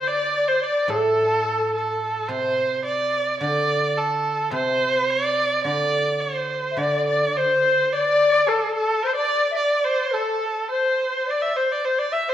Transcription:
<<
  \new Staff \with { instrumentName = "Dizi" } { \time 2/4 \tempo 4 = 107 d''8. c''16 d''8 a'8~ | a'4. r8 | r2 | r2 |
r2 | r4. r16. e''32 | d''8 d''16. d''32 c''4 | d''4 a'8 a'8 |
c''16 d''8~ d''32 e''32 d''4 | a'4 c''8. c''16 | d''8 c''8 c''16 d''16 e''16 c''16 | }
  \new Staff \with { instrumentName = "Erhu" } { \time 2/4 d''8. c''16 d''8 a'8~ | a'4 a'4 | c''4 d''4 | d''4 a'4 |
c''4 d''4 | d''4 c''4 | d''8 d''8 c''4 | d''4 a'8 a'8 |
c''16 d''8. d''8 c''8 | a'4 c''4 | d''16 e''16 c''16 d''16 c''16 d''16 e''16 c''16 | }
  \new Staff \with { instrumentName = "Guzheng" } { \clef bass \time 2/4 d4 r8 a,8~ | a,2 | c2 | d2 |
c2 | d2 | d2~ | d4 r4 |
r2 | r2 | r2 | }
>>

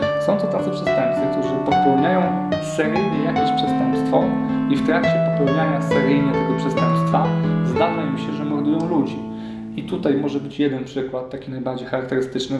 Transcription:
\new Staff \with { instrumentName = "Nylon-string guitar" } { \time 3/4 \key a \major \tempo 4 = 71 << { d''4 e''4 fis''4 | dis''8 gis''8 fis''4. r8 | e''8 cis''8 b'8 a'8 cis''8 b'8 | a'2 r4 | } \\ { \tuplet 3/2 { d8 fis8 d'8 fis'8 d'8 fis'8 fis8 d'8 fis8 } | \tuplet 3/2 { dis8 a8 bis8 a'8 bis8 a'8 a8 bis8 a8 } | \tuplet 3/2 { e8 a8 cis'8 a8 cis'8 a8 e8 gis8 <gis d'>8 } | <a, a cis'>2. | } >> }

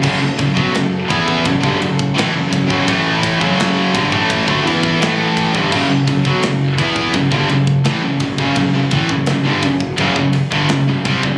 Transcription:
<<
  \new Staff \with { instrumentName = "String section" } { \time 4/4 \key fis \phrygian \tempo 4 = 84 <fis cis' fis' a'>1~ | <fis cis' fis' a'>1~ | <fis cis' fis' a'>1~ | <fis cis' fis' a'>1 | }
  \new Staff \with { instrumentName = "Distorted electric guitar" } { \clef bass \time 4/4 \key fis \phrygian <fis, cis>16 <fis, cis>16 <fis, cis>16 <b, fis>16 <fis, cis>8 <e b e'>8 <fis, cis>16 <g, d>16 <fis, cis>8 <a, e>16 <fis, cis>16 <fis, cis>16 <fis, cis>16 | <a, e a>8. <fis, cis fis>8. <g, d>16 <a, e a>8 <d a>16 <e b e'>8 <a, e a>8. <g, d>16 | <fis, cis>16 <fis, cis>16 <fis, cis>16 <b, fis>16 <fis, cis>8 <e b e'>8 <fis, cis>16 <g, d>16 <fis, cis>8 <a, e>16 <fis, cis>16 <fis, cis>16 <fis, cis>16 | <fis, cis>16 <fis, cis>16 <a, e>16 <fis, cis>16 <fis, cis>16 <g, d>16 <fis, cis>8 <fis, cis>16 <fis, cis>16 r16 <g, d>16 <fis, cis>16 <fis, cis>16 <bis, g>16 <fis, cis>16 | }
  \new Staff \with { instrumentName = "Distorted electric guitar" } { \clef bass \time 4/4 \key fis \phrygian <fis, cis>16 <fis, cis>16 <fis, cis>16 <b, fis>16 <fis, cis>8 <e b e'>8 <fis, cis>16 <g, d>16 <fis, cis>8 <a, e>16 <fis, cis>16 <fis, cis>16 <fis, cis>16 | <a, e a>8. <fis, cis fis>8. <g, d>16 <a, e a>8 <d a>16 <e b e'>8 <a, e a>8. <g, d>16 | <fis, cis>16 <fis, cis>16 <fis, cis>16 <b, fis>16 <fis, cis>8 <e b e'>8 <fis, cis>16 <g, d>16 <fis, cis>8 <a, e>16 <fis, cis>16 <fis, cis>16 <fis, cis>16 | <fis, cis>16 <fis, cis>16 <a, e>16 <fis, cis>16 <fis, cis>16 <g, d>16 <fis, cis>8 <fis, cis>16 <fis, cis>16 r16 <g, d>16 <fis, cis>16 <fis, cis>16 <bis, g>16 <fis, cis>16 | }
  \new Staff \with { instrumentName = "Distorted electric guitar" } { \clef bass \time 4/4 \key fis \phrygian <fis, cis>16 <fis, cis>16 <fis, cis>16 <b, fis>16 <fis, cis>8 <e b e'>8 <fis, cis>16 <g, d>16 <fis, cis>8 <a, e>16 <fis, cis>16 <fis, cis>16 <fis, cis>16 | <a, e a>8. <fis, cis fis>8. <g, d>16 <a, e a>8 <d a>16 <e b e'>8 <a, e a>8. <g, d>16 | <fis, cis>16 <fis, cis>16 <fis, cis>16 <b, fis>16 <fis, cis>8 <e b e'>8 <fis, cis>16 <g, d>16 <fis, cis>8 <a, e>16 <fis, cis>16 <fis, cis>16 <fis, cis>16 | <fis, cis>16 <fis, cis>16 <a, e>16 <fis, cis>16 <fis, cis>16 <g, d>16 <fis, cis>8 <fis, cis>16 <fis, cis>16 r16 <g, d>16 <fis, cis>16 <fis, cis>16 <bis, g>16 <fis, cis>16 | }
  \new Staff \with { instrumentName = "Fingered electric bass" } { \clef bass \time 4/4 \key fis \phrygian fis,,16 fis,,16 fis,,16 b,,16 fis,,8 e,8 fis,,16 g,,16 fis,,8 a,,16 fis,,16 fis,,16 fis,,16 | a,,8. fis,,8. g,,16 a,,8 d,16 e,8 a,,8. g,,16 | fis,,16 fis,,16 fis,,16 b,,16 fis,,8 e,8 fis,,16 g,,16 fis,,8 a,,16 fis,,16 fis,,16 fis,,16 | fis,,16 fis,,16 a,,16 fis,,16 fis,,16 g,,16 fis,,8 fis,,16 fis,,16 r16 g,,16 fis,,16 fis,,16 bis,,16 fis,,16 | }
  \new DrumStaff \with { instrumentName = "Drums" } \drummode { \time 4/4 <cymc bd>8 <bd cymr>16 bd16 <cymr sn>8 <bd cymr>16 bd16 <bd cymr>16 bd16 cymr16 bd16 <cymr sn>8 <bd cymr>16 bd16 | <bd cymr>8 <bd cymr>16 bd16 <cymr sn>8 <bd cymr>16 bd16 <bd cymr>16 bd16 cymr16 bd16 <cymr sn>8 <bd cymr>16 bd16 | <cymc bd>8 <bd cymr>16 bd16 <cymr sn>8 <bd cymr>16 bd16 <bd cymr>16 bd16 cymr16 bd16 <cymr sn>8 <bd cymr>16 bd16 | <bd cymr>8 <bd cymr>16 bd16 <cymr sn>8 <bd cymr>16 bd16 <bd cymr>16 bd16 cymr16 bd16 <cymr sn>8 <bd cymr>16 bd16 | }
>>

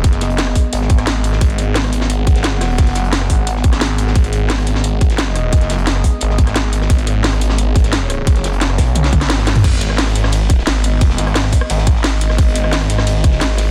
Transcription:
<<
  \new Staff \with { instrumentName = "Ambient pad" } { \time 4/4 \key gis \minor \tempo 4 = 175 << { dis''1 | fis''1~ | fis''1 | dis''1~ |
dis''1 | cis''1~ | cis''1 | dis''1~ |
dis''1~ | dis''1 | } \\ { <b gis'>1~ | <b gis'>1~ | <b gis'>1~ | <b gis'>1~ |
<b gis'>1~ | <b gis'>1~ | <b gis'>1 | <b gis'>1~ |
<b gis'>1~ | <b gis'>1 | } >> }
  \new Staff \with { instrumentName = "Detuned saw bass" } { \clef bass \time 4/4 \key gis \minor fis,,4. r8 gis,,8 gis,,8 gis,,4 | gis,,4. gis,,2~ gis,,8 | fis,,4. gis,,2~ gis,,8 | gis,,4. gis,,2~ gis,,8 |
fis,,4. r8 gis,,8 gis,,8 gis,,4 | gis,,4. gis,,2~ gis,,8 | fis,,4. b,,4 gis,,4. | gis,,4. gis,,4. gis,,4~ |
gis,,8 gis,,4 r8 gis,,4. gis,,8 | gis,,4. gis,,4. gis,,4 | }
  \new DrumStaff \with { instrumentName = "Drums" } \drummode { \time 4/4 <hh bd>16 <hh sn>16 <hh sn>16 hh16 <hh sn>16 <ss sn>16 <hh hho bd>8 hh16 sn16 <hh bd>16 <hh ss sn>16 <hh sn>8 hh16 sn16 | <hh bd>16 hh16 hh8 <hh hho sn>16 <hh ss>16 hh16 sn16 hh8 <hh bd>16 <hh sn>16 <hh sn>8 <hh hho ss sn>8 | <hh hho bd sn>16 <hh sn>16 <hh sn>16 hh16 <hh sn>16 <ss sn>16 <hh hho bd>8 hh16 sn16 <hh bd>16 <hh ss sn>16 <hh sn>8 hh16 sn16 | <hh bd>16 hh16 hh8 <hh hho sn>16 <hh ss>16 hh16 sn16 hh8 <hh bd>16 <hh sn>16 <hh sn>8 <hh ss>8 |
<hh bd>16 <hh sn>16 <hh sn>16 hh16 <hh sn>16 <ss sn>16 <hh hho bd>8 hh16 sn16 <hh bd>16 <hh ss sn>16 <hh sn>8 hh16 sn16 | <hh bd>16 hh16 hh8 <hh hho sn>16 <hh ss>16 hh16 sn16 hh8 <hh bd>16 <hh sn>16 <hh sn>8 <hh ss>8 | <hh bd>16 <hh sn>16 <hh sn>16 hh16 <hh sn>16 <ss sn>16 <hho bd sn>16 hh16 <hh tommh>16 <hh hho sn>16 <hh bd tommh>16 <hh ss sn>16 <hh hho sn>16 <hho sn>16 <hh hho sn>16 <hh hho sn toml>16 | <cymc hh bd cymr>16 hh16 hh16 ss16 <hh hho cymr sn>16 <hh ss>16 hh16 <ss sn>16 <hh cymr>8 <hh bd>16 sn16 <hh cymr sn>8 hh8 |
<hh bd cymr>16 sn16 <hh sn>16 <hh ss>16 <hh cymr sn>16 <ss sn>16 <hh hho bd>16 ss16 <hh cymr>16 sn16 <hh bd>16 sn16 <hh cymr sn>8 hh16 <ss sn>16 | <hh bd cymr>16 hh16 hh16 ss16 <hh hho cymr sn>16 <hh ss>16 hh16 <ss sn>16 <hh cymr>8 <hh bd>16 sn16 <hh cymr sn>8 <hh hho sn>8 | }
>>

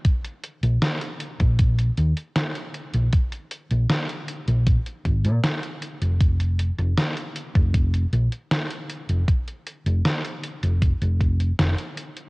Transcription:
<<
  \new Staff \with { instrumentName = "Fingered electric bass" } { \clef bass \time 4/4 \key bes \dorian \tempo 4 = 78 r8. bes,,16 r8. bes,,8. ees,16 r4 bes,,16 | r8. bes,,16 r8. bes,,16 r8 aes,,16 bes,16 r8. f,,16~ | f,,8. f,,16 r8. f,,8. bes,,16 r4 f,,16 | r8. f,,16 r8. f,,16 r16 f,,8. f,,16 r8. | }
  \new DrumStaff \with { instrumentName = "Drums" } \drummode { \time 4/4 <hh bd>16 hh16 hh16 hh16 <hh sn>16 hh16 hh16 <hh bd>16 <hh bd>16 hh16 hh16 hh16 <hh sn>16 hh16 hh16 hh16 | <hh bd>16 hh16 hh16 hh16 <hh sn>16 hh16 hh16 hh16 <hh bd>16 hh16 <hh bd>16 hh16 <hh sn>16 hh16 hh16 hh16 | <hh bd>16 hh16 hh16 hh16 <hh sn>16 hh16 hh16 <hh bd>16 <hh bd>16 hh16 hh16 hh16 <hh sn>16 hh16 hh16 hh16 | <hh bd>16 hh16 hh16 hh16 <hh sn>16 hh16 hh16 hh16 <hh bd>16 hh16 <hh bd>16 hh16 <hh sn>16 hh16 hh16 hh16 | }
>>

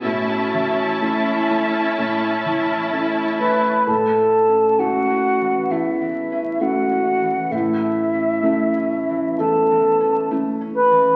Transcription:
<<
  \new Staff \with { instrumentName = "Flute" } { \time 4/4 \key a \mixolydian \tempo 4 = 65 r2. r8 b''8 | a''4 fis''4 e''4 fis''4 | e''2 a''4 r8 b''8 | }
  \new Staff \with { instrumentName = "Violin section" } { \time 4/4 \key a \mixolydian <e'' a''>1 | r1 | r1 | }
  \new Staff \with { instrumentName = "Clarinet" } { \time 4/4 \key a \mixolydian fis'4 e'2~ e'8 b'8 | a'4 fis'4 e'4 fis'4 | e'2 a'4 r8 b'8 | }
  \new Staff \with { instrumentName = "Viola section" } { \time 4/4 \key a \mixolydian <cis' e'>1 | r1 | r1 | }
  \new Staff \with { instrumentName = "Felt piano" } { \time 4/4 \key a \mixolydian a,8 e8 <a cis' e'>8 a8 a,8 e8 <a cis' e'>8 a8 | a,4 <a cis' e'>4 e,4 <a cis' e'>4 | a,4 <a cis' e'>4 e,4 <a cis' e'>4 | }
  \new Staff \with { instrumentName = "Harp" } { \time 4/4 \key a \mixolydian << { <a, a cis' e'>1~ | <a, a cis' e'>1~ | <a, a cis' e'>1 | } \\ { r1 | \tuplet 3/2 { a,8 a8 cis'8 a8 cis'8 e8 a8 e8 cis'8 a8 cis'8 e8 } | \tuplet 3/2 { a,8 a8 cis'8 a8 cis'8 e8 a8 e8 cis'8 a8 cis'8 e8 } | } >> }
>>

